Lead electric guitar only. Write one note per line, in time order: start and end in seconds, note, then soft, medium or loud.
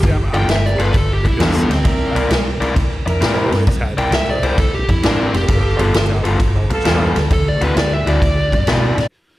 0.34 0.49 G5 medium
0.50 0.66 E5 medium
0.66 0.80 D5 medium
0.82 0.97 B4 medium
0.97 1.10 A4 medium
1.13 1.26 G4 medium
1.27 1.42 E4 medium
1.42 1.56 D4 medium
1.57 1.71 B3 medium
1.74 2.16 C4 medium
3.99 4.13 G5 medium
4.15 4.29 E5 medium
4.30 4.43 D5 medium
4.43 4.59 C5 medium
4.59 4.74 A4 medium
4.74 4.89 G4 medium
4.91 5.06 E4 medium
5.06 5.20 D4 medium
5.20 5.34 C4 medium
5.36 5.79 G4 medium
7.33 7.47 A4 medium
7.48 7.64 D5 medium
7.64 7.77 B4 medium
7.79 7.93 D5 medium
7.93 8.09 E5 medium
8.09 9.08 D5 loud